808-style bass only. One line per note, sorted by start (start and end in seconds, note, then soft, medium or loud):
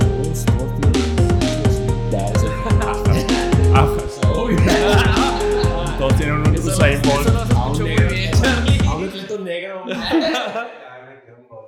0.01 0.46 D#1 loud
0.47 0.81 D#1 loud
0.83 1.16 D#2 loud
1.18 1.63 D#1 loud
1.65 1.87 D#1 loud
1.88 2.33 D#1 loud
2.35 2.69 F1 loud
2.70 3.04 F1 loud
3.05 3.50 F1 loud
3.52 3.75 F2 loud
3.76 3.98 F1 loud
4.23 4.56 F1 loud
4.58 4.92 F1 loud
4.93 5.60 F1 loud
5.63 6.08 F1 loud
6.10 6.44 D#1 loud
6.45 6.79 D#1 loud
6.80 7.17 D#1 loud
7.16 7.27 A#1 loud
7.27 7.50 D#1 loud
7.51 7.96 D#1 loud
7.98 8.31 D#1 loud
8.33 8.66 D#2 loud
8.68 8.90 D#1 loud